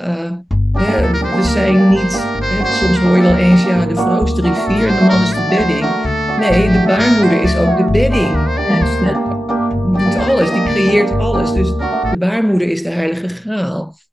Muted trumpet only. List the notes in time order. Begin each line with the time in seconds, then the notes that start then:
0.78 A#4
1.02 A4
1.13 A#4
1.24 C5
1.47 A#4
1.72 D5
1.95 C5
2.18 A#4
2.41 C5
2.64 C5
2.96 A#4
3.19 A4
3.33 A#4
4.43 A#4
4.66 A4
4.78 A#4
4.87 C5
5.09 A#4
5.33 D5
5.58 C5
5.81 A#4
6.06 A4
6.39 G4
6.51 G4
6.58 F#4
6.66 G4
6.87 A4
6.99 A#4
7.23 C5
7.44 D5
8.10 C5
8.35 A#4
8.47 C5
8.57 D5
8.82 C5
9.98 D5
10.19 C5
10.28 D#5
10.34 D5
10.42 D#5
10.67 D5
11.80 A#4
12.04 A4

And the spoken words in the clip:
eh, hè, we zijn niet... Hè, soms hoor je wel eens, ja, de vrouw is de rivier en de man is de bedding. Nee, de baarmoeder is ook de bedding. Juist, ja. Die doet alles, die creëert alles. Dus de baarmoeder is de heilige graal.